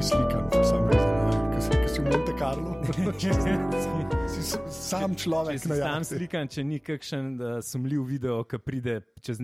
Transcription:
0.00 0.86 A3 medium
0.00 0.88 D4 soft
0.00 0.89 E4 soft
0.00 0.90 G4 medium
0.00 0.91 B4 medium
0.00 0.14 E5 medium
0.12 0.49 E1 medium
0.12 0.52 D5 medium
0.12 closed hi-hat soft
0.52 0.89 A#1 medium
0.52 0.91 C#5 medium
0.52 closed hi-hat medium
0.89 3.26 A3 medium
0.89 3.28 D4 soft
0.89 1.74 B4 medium
0.89 kick medium
0.89 closed hi-hat medium
0.93 1.75 A1 loud
0.93 3.29 E4 soft
0.93 3.30 G4 medium
0.98 3.31 D5 medium
1.32 closed hi-hat soft
1.71 2.95 B1 medium
1.71 2.05 A4 medium
1.71 kick medium
1.71 closed hi-hat medium
2.06 2.10 C#5 medium
2.11 3.30 B4 medium
2.11 cross-stick loud
2.11 closed hi-hat medium
2.53 closed hi-hat soft
2.93 3.29 G1 medium
2.93 closed hi-hat medium
3.30 4.09 F#1 loud
3.30 5.67 G3 medium
3.30 5.68 C#4 soft
3.30 5.69 E4 soft
3.30 3.72 C#5 medium
3.30 kick medium
3.30 closed hi-hat medium
3.37 5.70 F#4 soft
3.37 5.72 G4 medium
3.72 4.13 B4 medium
3.72 closed hi-hat soft
4.11 4.88 E1 medium
4.11 4.48 A#4 medium
4.11 kick medium
4.11 closed hi-hat medium
4.52 5.34 C#5 medium
4.52 cross-stick medium
4.52 closed hi-hat medium
4.92 5.29 G1 medium
4.92 closed hi-hat soft
5.32 5.68 F1 medium
5.32 5.73 F#5 medium
5.32 closed hi-hat medium
5.69 8.06 G3 medium
5.69 8.08 D4 soft
5.69 7.28 D5 medium
5.69 kick medium
5.69 closed hi-hat medium
5.73 6.49 E1 medium
5.73 8.08 E4 soft
5.73 8.10 F#4 soft
5.78 8.11 B4 medium
6.11 closed hi-hat soft
6.51 7.68 G1 medium
6.51 kick medium
6.51 closed hi-hat medium
6.91 cross-stick medium
6.91 closed hi-hat medium
7.31 closed hi-hat soft
7.73 8.09 F1 medium
7.73 closed hi-hat medium

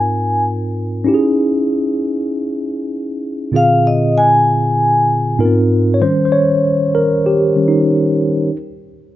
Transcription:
0.00 1.02 G#2 medium
0.00 1.02 C4 medium
0.00 1.03 D#4 medium
0.00 1.03 F4 medium
0.00 1.04 A#4 medium
0.00 0.41 G#5 medium
1.04 3.49 C#4 medium
1.04 3.50 D#4 medium
1.04 3.50 E4 medium
1.04 1.14 G4 medium
1.14 3.54 G#4 medium
3.52 5.35 A#2 medium
3.52 5.36 D3 medium
3.52 5.35 C4 medium
3.52 5.36 F4 medium
3.52 5.37 G#4 medium
3.56 3.87 F5 medium
3.87 4.18 D#5 medium
4.18 5.37 G#5 medium
5.39 6.01 G#2 medium
5.39 5.46 B3 medium
5.39 6.01 D#4 medium
5.39 6.02 F4 medium
5.39 6.02 A#4 medium
5.45 6.04 C4 medium
5.94 6.01 C#5 medium
6.01 6.43 D#3 medium
6.01 6.43 G3 soft
6.01 6.43 C#4 medium
6.01 6.24 C5 loud
6.25 6.32 C5 medium
6.32 6.96 C#5 loud
6.95 7.26 A#4 medium
7.26 7.68 G4 medium
7.56 7.84 D#3 soft
7.56 7.84 G3 soft
7.56 7.84 C#4 soft
7.68 8.56 D#4 medium

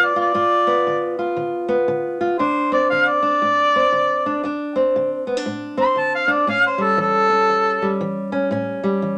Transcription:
0.00 0.31 D3 medium
0.00 0.33 B3 medium
0.00 0.15 F4 medium
0.04 0.19 D5 medium
0.16 0.33 F4 medium
0.20 1.18 D5 medium
0.34 0.82 G2 medium
0.34 1.17 F4 medium
0.67 1.67 B3 medium
0.87 1.33 D3 medium
1.19 2.19 F4 medium
1.37 1.84 D3 medium
1.68 2.37 B3 medium
1.88 2.35 D3 medium
2.21 2.37 F4 medium
2.39 2.86 D2 medium
2.39 3.22 D4 medium
2.39 2.72 C5 medium
2.72 3.73 C4 medium
2.72 2.89 D5 medium
2.90 3.38 D3 medium
2.90 3.10 F5 medium
3.08 4.56 D5 loud
3.23 4.24 D4 medium
3.42 3.88 A2 medium
3.76 4.42 C4 medium
3.92 4.39 D3 medium
4.26 4.42 D4 medium
4.44 4.90 D2 medium
4.44 5.26 D4 medium
4.76 5.76 C4 medium
4.96 5.42 D3 medium
5.27 5.37 B3 medium
5.37 6.26 D4 medium
5.46 5.93 A2 medium
5.77 6.45 C4 medium
5.77 6.01 C6 medium
5.96 6.43 D3 medium
5.96 6.14 A5 medium
6.15 6.33 F5 medium
6.28 6.45 D4 medium
6.32 6.47 D5 medium
6.47 6.94 A2 medium
6.47 7.29 C#4 medium
6.47 6.65 F5 medium
6.67 6.85 C5 medium
6.78 7.80 G3 medium
6.83 6.99 A4 medium
6.97 7.45 E3 medium
6.97 7.98 A4 loud
7.30 8.31 C#4 medium
7.49 7.96 E2 medium
7.82 8.82 G3 medium
8.01 8.48 E3 medium
8.32 8.49 C#4 medium
8.51 8.98 A2 medium
8.51 9.18 C#4 medium
8.84 9.18 G3 medium
9.02 9.18 E3 medium

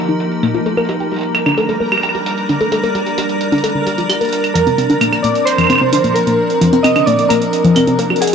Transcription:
0.00 0.66 F3 medium
0.00 5.27 A#3 medium
0.00 0.66 D#4 medium
0.00 1.72 G4 medium
0.00 8.35 A#4 medium
0.00 0.66 D#5 medium
0.00 8.35 A#5 medium
0.00 closed hi-hat medium
0.04 closed hi-hat soft
0.06 0.20 D#4 medium
0.06 closed hi-hat soft
0.09 closed hi-hat soft
0.20 closed hi-hat medium
0.32 closed hi-hat soft
0.43 0.51 A#3 loud
0.43 closed hi-hat loud
0.43 claves soft
0.54 0.65 F4 medium
0.54 closed hi-hat soft
0.66 4.32 G3 medium
0.66 0.77 A4 medium
0.66 closed hi-hat medium
0.77 0.82 A#4 loud
0.77 closed hi-hat soft
0.77 claves soft
0.85 1.00 G4 medium
0.85 closed hi-hat soft
0.89 closed hi-hat medium
0.93 closed hi-hat soft
0.98 7.99 D4 medium
0.98 1.09 G5 medium
0.98 closed hi-hat soft
1.11 1.23 G4 medium
1.11 8.35 A#4 medium
1.11 closed hi-hat soft
1.14 closed hi-hat soft
1.16 closed hi-hat soft
1.19 closed hi-hat soft
1.21 closed hi-hat medium
1.23 closed hi-hat soft
1.29 7.99 D5 medium
1.35 closed hi-hat medium
1.35 claves medium
1.46 1.54 D4 loud
1.46 closed hi-hat soft
1.46 claves medium
1.49 claves soft
1.52 claves soft
1.55 1.68 A4 loud
1.55 closed hi-hat medium
1.55 claves soft
1.60 claves soft
1.63 claves soft
1.66 1.80 A4 medium
1.66 closed hi-hat soft
1.66 claves soft
1.80 1.85 A#4 medium
1.92 2.03 G4 medium
1.92 closed hi-hat soft
1.92 claves medium
1.98 claves medium
2.03 2.12 G5 medium
2.03 closed hi-hat medium
2.03 claves soft
2.09 claves soft
2.15 2.26 G4 medium
2.15 closed hi-hat soft
2.26 closed hi-hat medium
2.38 closed hi-hat soft
2.49 2.57 D4 loud
2.49 closed hi-hat medium
2.61 2.71 A4 loud
2.61 closed hi-hat soft
2.72 2.83 A4 loud
2.72 closed hi-hat medium
2.84 2.88 A#4 loud
2.84 closed hi-hat soft
2.95 3.06 G4 medium
2.95 closed hi-hat medium
3.06 3.15 G5 medium
3.06 closed hi-hat soft
3.18 3.29 G4 medium
3.18 closed hi-hat medium
3.29 closed hi-hat soft
3.41 closed hi-hat medium
3.52 3.60 D4 loud
3.52 closed hi-hat soft
3.58 closed hi-hat soft
3.64 3.72 A4 medium
3.64 closed hi-hat medium
3.69 closed hi-hat soft
3.75 3.80 D4 medium
3.87 3.92 G4 medium
3.87 closed hi-hat medium
3.98 4.03 F4 medium
3.98 closed hi-hat soft
4.09 4.18 G4 medium
4.09 closed hi-hat medium
4.09 claves soft
4.21 4.29 A#4 medium
4.21 closed hi-hat soft
4.25 closed hi-hat soft
4.29 7.99 F3 medium
4.29 closed hi-hat soft
4.33 closed hi-hat medium
4.36 closed hi-hat soft
4.40 closed hi-hat soft
4.44 7.99 C4 medium
4.44 closed hi-hat soft
4.44 claves soft
4.54 4.63 F3 loud
4.54 4.97 A#4 loud
4.54 closed hi-hat medium
4.67 4.77 C4 loud
4.67 closed hi-hat soft
4.78 4.89 C4 loud
4.78 closed hi-hat medium
4.90 4.95 D4 loud
4.90 closed hi-hat soft
5.01 5.12 A#3 medium
5.01 closed hi-hat medium
5.01 claves medium
5.13 5.21 A#4 medium
5.13 closed hi-hat soft
5.13 claves medium
5.23 5.35 A#3 medium
5.23 5.45 D5 medium
5.23 closed hi-hat medium
5.35 closed hi-hat soft
5.45 6.17 C5 loud
5.45 closed hi-hat medium
5.58 5.67 F3 medium
5.58 closed hi-hat soft
5.58 claves soft
5.61 claves soft
5.64 claves soft
5.67 5.80 C4 loud
5.67 closed hi-hat medium
5.67 claves soft
5.70 claves soft
5.73 claves medium
5.76 claves medium
5.78 5.92 C4 loud
5.78 claves medium
5.93 5.98 D4 loud
5.93 closed hi-hat medium
6.04 6.15 A#3 medium
6.04 closed hi-hat soft
6.14 6.86 A#4 loud
6.14 6.24 A#4 medium
6.14 closed hi-hat medium
6.27 6.38 A#3 medium
6.27 closed hi-hat soft
6.50 closed hi-hat soft
6.61 6.70 F3 loud
6.61 closed hi-hat medium
6.73 6.83 C4 medium
6.73 closed hi-hat soft
6.83 6.95 C4 loud
6.83 6.99 D#5 loud
6.83 closed hi-hat medium
6.83 claves medium
6.96 7.01 D4 loud
6.96 closed hi-hat soft
6.96 claves medium
7.00 7.07 D#5 medium
7.06 7.18 A#3 medium
7.06 7.30 D5 loud
7.06 closed hi-hat medium
7.19 7.27 A#4 medium
7.19 closed hi-hat soft
7.29 7.41 A#3 medium
7.29 7.73 A#4 loud
7.29 closed hi-hat medium
7.29 claves soft
7.42 closed hi-hat soft
7.53 closed hi-hat medium
7.64 7.73 F3 loud
7.64 closed hi-hat soft
7.75 7.86 C4 loud
7.75 8.22 A#4 medium
7.75 closed hi-hat medium
7.75 claves soft
7.87 7.98 C4 loud
7.87 closed hi-hat soft
7.99 8.35 F#3 medium
7.99 8.04 A#4 loud
7.99 closed hi-hat medium
8.04 8.35 G#3 medium
8.10 8.21 F#4 medium
8.10 claves soft
8.16 closed hi-hat soft
8.20 8.35 G#4 medium
8.20 8.30 F#5 medium
8.20 closed hi-hat medium
8.27 closed hi-hat medium

